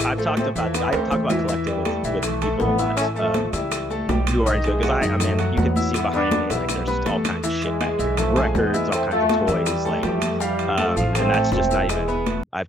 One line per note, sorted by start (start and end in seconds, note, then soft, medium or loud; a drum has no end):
0.00 0.50 A1 medium
0.00 0.12 E3 medium
0.00 0.13 E3 medium
0.00 0.12 G#3 medium
0.00 0.12 E4 medium
0.00 0.12 E5 medium
0.00 high bongo medium
0.00 high conga soft
0.00 high timbale medium
0.00 claves medium
0.00 maracas medium
0.13 0.25 F3 medium
0.13 0.24 A3 medium
0.18 0.49 A3 medium
0.18 0.49 A4 medium
0.18 0.49 C5 medium
0.18 high bongo soft
0.18 high conga soft
0.18 maracas soft
0.26 0.32 F3 medium
0.26 0.31 A3 medium
0.37 0.47 A3 medium
0.37 0.47 C4 loud
0.37 high bongo medium
0.37 high conga loud
0.37 high timbale medium
0.37 low timbale medium
0.37 maracas soft
0.55 0.90 E2 medium
0.55 0.86 E3 medium
0.55 0.74 F3 medium
0.55 0.73 A3 medium
0.55 0.86 E4 medium
0.55 0.86 E5 medium
0.55 high bongo soft
0.55 maracas medium
0.74 0.93 E3 medium
0.74 0.93 B3 loud
0.74 high bongo loud
0.74 high conga soft
0.74 high timbale medium
0.74 claves medium
0.74 maracas loud
0.93 1.10 D2 medium
0.93 1.23 A3 medium
0.93 1.31 A3 medium
0.93 1.30 C4 loud
0.93 1.23 A4 medium
0.93 1.24 C5 medium
0.93 high bongo medium
0.93 high conga soft
0.93 high timbale loud
0.93 maracas soft
1.11 1.98 E2 medium
1.11 low bongo medium
1.11 high conga medium
1.11 maracas soft
1.30 1.45 E3 medium
1.30 1.45 E4 medium
1.30 1.45 E5 medium
1.30 low bongo medium
1.30 high conga medium
1.30 low timbale medium
1.30 claves medium
1.30 maracas medium
1.48 1.79 E3 medium
1.48 1.79 E4 medium
1.48 1.79 E5 medium
1.48 high bongo medium
1.48 high conga soft
1.48 maracas medium
1.67 2.20 E3 medium
1.67 2.19 G3 medium
1.67 high conga soft
1.67 high timbale medium
1.67 maracas soft
1.85 2.01 A3 medium
1.85 2.01 A4 medium
1.85 2.01 A5 medium
1.85 high bongo medium
1.85 high conga medium
1.85 high timbale medium
1.85 claves medium
1.85 maracas soft
2.04 2.56 B1 medium
2.04 2.35 E3 medium
2.04 2.35 E4 medium
2.04 2.35 E5 medium
2.04 high conga soft
2.04 maracas medium
2.23 2.58 E3 medium
2.23 2.58 A3 loud
2.23 high bongo medium
2.23 high conga soft
2.23 low conga medium
2.23 high timbale medium
2.23 claves medium
2.23 maracas medium
2.42 2.72 A3 medium
2.42 2.72 A4 medium
2.42 2.72 A5 medium
2.42 high conga soft
2.42 low conga medium
2.42 high timbale medium
2.42 maracas soft
2.60 3.47 A1 medium
2.60 2.95 E3 medium
2.60 2.94 B3 loud
2.60 high bongo medium
2.60 low bongo medium
2.60 high conga medium
2.60 maracas soft
2.79 3.09 E4 medium
2.79 3.09 E5 medium
2.79 3.10 E6 medium
2.79 high conga medium
2.79 maracas medium
2.97 3.07 A3 medium
2.97 3.05 C#4 loud
2.97 high bongo medium
2.97 high conga soft
2.97 high timbale medium
2.97 claves medium
2.97 maracas medium
3.15 3.51 F3 medium
3.15 3.50 A3 loud
3.15 3.46 A3 medium
3.15 3.46 A4 medium
3.15 3.47 A5 medium
3.15 high conga soft
3.15 maracas soft
3.34 high bongo medium
3.34 high conga loud
3.34 high timbale medium
3.34 maracas soft
3.53 4.05 C#2 loud
3.53 4.24 E3 medium
3.53 4.23 G3 medium
3.53 3.84 E4 medium
3.53 3.84 E5 medium
3.53 3.84 E6 medium
3.53 high bongo soft
3.53 high timbale medium
3.53 maracas medium
3.72 high bongo medium
3.72 high conga soft
3.72 high timbale medium
3.72 claves medium
3.72 maracas medium
3.90 4.05 A3 medium
3.90 4.06 A4 medium
3.90 4.06 A5 medium
3.90 high bongo soft
3.90 high conga soft
3.90 maracas soft
4.08 4.96 B1 medium
4.08 4.39 G3 medium
4.08 4.39 G4 medium
4.08 4.39 G5 medium
4.08 high bongo medium
4.08 low bongo medium
4.08 high conga medium
4.08 high timbale medium
4.08 low timbale medium
4.08 maracas soft
4.27 high bongo soft
4.27 high conga medium
4.27 high timbale loud
4.27 claves medium
4.27 maracas medium
4.46 4.76 D#3 medium
4.46 4.76 D#4 medium
4.46 4.77 D#5 medium
4.46 high bongo medium
4.46 high conga soft
4.46 maracas medium
4.64 5.17 E3 medium
4.64 5.17 G#3 loud
4.64 high conga soft
4.64 high timbale medium
4.64 maracas soft
4.83 4.98 F#3 medium
4.83 4.98 F#4 medium
4.83 4.99 F#5 medium
4.83 high bongo medium
4.83 high conga medium
4.83 high timbale medium
4.83 claves medium
4.83 maracas soft
5.01 5.53 F#2 medium
5.01 5.32 D#3 medium
5.01 5.32 D#4 medium
5.01 5.32 D#5 medium
5.01 high conga soft
5.01 maracas medium
5.20 5.58 F#3 medium
5.20 5.58 A3 loud
5.20 high bongo medium
5.20 high conga soft
5.20 low conga medium
5.20 high timbale medium
5.20 claves medium
5.20 maracas loud
5.39 5.69 F#3 medium
5.39 5.69 F#4 medium
5.39 5.70 F#5 medium
5.39 high conga soft
5.39 low conga medium
5.39 high timbale medium
5.39 maracas soft
5.57 6.44 E2 medium
5.57 5.93 F#3 medium
5.57 5.93 B3 loud
5.57 high bongo medium
5.57 low bongo medium
5.57 high conga medium
5.57 low timbale medium
5.57 maracas soft
5.76 6.06 E4 medium
5.76 6.07 E5 medium
5.76 6.07 E6 medium
5.76 high conga medium
5.76 maracas medium
5.94 6.13 E3 medium
5.94 6.13 B3 loud
5.94 high bongo medium
5.94 high conga soft
5.94 high timbale medium
5.94 claves medium
5.94 maracas medium
6.13 6.44 B3 medium
6.13 6.49 B3 loud
6.13 6.49 D4 loud
6.13 6.44 B4 medium
6.13 6.44 B5 medium
6.13 high bongo medium
6.13 high conga soft
6.13 maracas soft
6.31 high bongo loud
6.31 high conga loud
6.31 high timbale medium
6.31 maracas soft
6.50 7.02 B1 medium
6.50 7.26 G3 medium
6.50 7.25 B3 medium
6.50 6.81 E4 medium
6.50 6.81 E5 medium
6.50 6.81 E6 medium
6.50 high bongo medium
6.50 high conga soft
6.50 high timbale medium
6.50 maracas medium
6.69 low bongo medium
6.69 high conga soft
6.69 high timbale medium
6.69 claves medium
6.69 maracas medium
6.87 7.03 B3 medium
6.87 7.03 B4 medium
6.87 7.03 B5 medium
6.87 low bongo loud
6.87 high conga soft
6.87 maracas soft
7.06 7.93 E2 medium
7.06 7.36 A3 medium
7.06 7.37 A4 medium
7.06 7.37 A5 medium
7.06 low bongo medium
7.06 high conga medium
7.06 high timbale medium
7.06 maracas soft
7.25 low bongo medium
7.25 high conga medium
7.25 high timbale loud
7.25 claves medium
7.25 maracas medium
7.43 7.74 E3 medium
7.43 7.74 E4 medium
7.43 7.74 E5 medium
7.43 high bongo medium
7.43 high conga soft
7.43 maracas medium
7.62 8.15 E3 medium
7.62 8.15 G#3 loud
7.62 high conga soft
7.62 high timbale medium
7.62 maracas soft
7.80 7.96 G#3 medium
7.80 7.96 G#4 medium
7.80 7.96 G#5 medium
7.80 high bongo medium
7.80 high conga medium
7.80 high timbale medium
7.80 claves medium
7.80 maracas soft
7.99 8.51 B1 medium
7.99 8.30 E3 medium
7.99 8.30 E4 medium
7.99 8.30 E5 medium
7.99 high conga soft
7.99 maracas medium
8.17 8.53 F3 medium
8.17 8.53 A3 loud
8.17 high bongo medium
8.17 high conga soft
8.17 low conga medium
8.17 high timbale loud
8.17 claves medium
8.17 maracas medium
8.36 8.67 G#3 medium
8.36 8.67 G#4 medium
8.36 8.67 G#5 medium
8.36 high conga soft
8.36 low conga medium
8.36 high timbale medium
8.36 maracas soft
8.55 9.42 E2 medium
8.55 8.93 G#3 medium
8.55 8.93 B3 loud
8.55 high bongo medium
8.55 low bongo medium
8.55 high conga medium
8.55 low timbale medium
8.55 maracas soft
8.73 9.04 E4 medium
8.73 9.04 E5 medium
8.73 9.04 E6 medium
8.73 high conga medium
8.73 maracas medium
8.92 9.10 A3 medium
8.92 9.10 C4 loud
8.92 high bongo medium
8.92 high timbale medium
8.92 claves medium
8.92 maracas medium
9.11 9.41 A3 medium
9.11 9.46 A3 loud
9.11 9.46 F4 medium
9.11 9.41 A4 medium
9.11 9.42 A5 medium
9.11 high conga soft
9.11 maracas soft
9.29 high bongo medium
9.29 high conga loud
9.29 high timbale medium
9.29 maracas soft
9.47 9.99 E2 medium
9.47 10.04 E3 medium
9.47 10.04 G3 loud
9.47 9.78 E4 medium
9.47 9.78 E5 medium
9.47 9.79 E6 medium
9.47 high bongo soft
9.47 high timbale medium
9.47 maracas medium
9.66 high bongo medium
9.66 high conga soft
9.66 high timbale medium
9.66 claves medium
9.66 maracas loud
9.85 10.00 A3 medium
9.85 10.00 A4 medium
9.85 10.01 A5 medium
9.85 high bongo soft
9.85 high conga soft
9.85 maracas soft
10.03 10.91 F2 medium
10.03 10.39 E3 medium
10.03 10.34 G3 medium
10.03 10.39 A3 loud
10.03 10.35 G4 medium
10.03 10.35 G5 medium
10.03 high bongo medium
10.03 low bongo medium
10.03 high conga medium
10.03 high timbale medium
10.03 low timbale medium
10.03 maracas soft
10.22 high bongo soft
10.22 high conga medium
10.22 high timbale loud
10.22 claves medium
10.22 maracas medium
10.40 10.79 E3 medium
10.40 10.71 G3 medium
10.40 10.78 G3 loud
10.40 10.71 G4 medium
10.40 10.72 F5 medium
10.40 high bongo medium
10.40 maracas medium
10.59 high conga soft
10.59 high timbale medium
10.59 maracas soft
10.78 11.13 F3 medium
10.78 10.93 A3 medium
10.78 11.13 A3 medium
10.78 10.93 A4 medium
10.78 10.94 A5 medium
10.78 high bongo medium
10.78 high conga medium
10.78 high timbale medium
10.78 claves medium
10.78 maracas soft
10.96 11.48 A1 medium
10.96 11.27 F3 medium
10.96 11.27 F4 medium
10.96 11.27 F5 medium
10.96 high conga soft
10.96 maracas medium
11.15 11.50 A3 medium
11.15 11.50 C4 loud
11.15 high bongo medium
11.15 high conga soft
11.15 low conga medium
11.15 high timbale loud
11.15 claves medium
11.15 maracas medium
11.33 11.64 A3 medium
11.33 11.64 A4 medium
11.33 11.65 A5 medium
11.33 high conga soft
11.33 low conga medium
11.33 high timbale medium
11.33 maracas soft
11.52 12.39 E1 medium
11.52 11.88 A3 medium
11.52 11.87 C4 loud
11.52 high bongo medium
11.52 low bongo medium
11.52 high conga medium
11.52 low timbale medium
11.52 maracas soft
11.71 12.01 E4 medium
11.71 12.01 E5 medium
11.71 12.02 E6 medium
11.71 high conga medium
11.71 maracas medium
11.89 12.25 E3 medium
11.89 12.24 G#3 loud
11.89 high bongo medium
11.89 high conga soft
11.89 high timbale medium
11.89 claves medium
11.89 maracas medium
12.08 12.38 B3 medium
12.08 12.38 B4 medium
12.08 12.39 B5 medium
12.08 high conga soft
12.08 maracas soft
12.26 12.43 E3 medium
12.26 12.43 A3 medium
12.26 high bongo medium
12.26 high conga medium
12.26 high timbale medium
12.26 maracas soft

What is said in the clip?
I've talked about. I talk about collecting with with people a lot um, who are into it because I, I mean, you could see behind me like there's all kinds of shit back here. There's records, all kinds of toys, like, um, and that's just not even. I've